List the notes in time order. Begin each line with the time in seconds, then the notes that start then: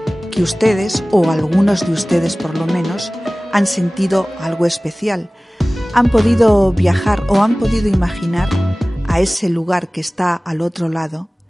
Already playing: C#3 E3 F#3 A3 E4 A4, riser
0.07 F#1 E5, kick, snare, closed hi-hat
0.23 A3, closed hi-hat
0.36 A1 F#4, snare, closed hi-hat
0.52 E5, closed hi-hat
0.64 D#1 A3 F#4, snare, closed hi-hat
0.81 F#4, closed hi-hat
0.93 E1 G#3 B3 C#4 E4 G#4, kick, snare, closed hi-hat
1.10 closed hi-hat
1.22 B3 C#4 E4 B4, snare, closed hi-hat
1.39 E1 B3, kick, closed hi-hat
1.51 E2 G#4 C#5, snare, closed hi-hat
1.68 E5, snare, closed hi-hat
1.81 B3 C#4 E4 D#5, kick, snare, closed hi-hat
1.97 E1 G#4, snare, closed hi-hat
2.10 E2 C#5 E5, snare, closed hi-hat
2.26 snare, closed hi-hat
2.40 G#4, kick, snare, closed hi-hat
2.55 E1 E5, snare, closed hi-hat
2.68 B3 B4, snare, closed hi-hat
2.85 G#4, snare, closed hi-hat
2.97 D#1 E5, closed hi-hat
3.14 B3, closed hi-hat
3.25 D#5, kick, snare
3.55 C#5
4.13 D#5
4.42 E5
5.60 F#1 C#3 E3 F#3 A3 C#4 E4 F#4, kick, closed hi-hat, crash, impact
5.76 B4
5.90 closed hi-hat
6.05 F#1 C#5, kick
6.18 F#2 A3 C#4 E4 F#4, snare, clap, closed hi-hat
6.48 A3 C#4 E4 F#4, kick, closed hi-hat
6.63 F#1
6.77 F#2, closed hi-hat
6.92 A3 C#4 E4 F#4
7.06 C#5, kick, closed hi-hat
7.22 F#1
7.35 snare, clap, closed hi-hat
7.50 A3 C#4 E4 F#4
7.64 F1 C#5, open hi-hat
7.80 closed hi-hat
7.93 F#1 A3 C#4 E4 F#4, kick, closed hi-hat
8.09 E5
8.23 closed hi-hat
8.38 F#1 E5
8.51 F#2 A3 C#4 E4 F#4, snare, clap, closed hi-hat
8.81 A3 C#4 E4 F#4, kick, closed hi-hat
8.96 F#1
9.10 kick, closed hi-hat
9.25 A3 C#4 E4 F#4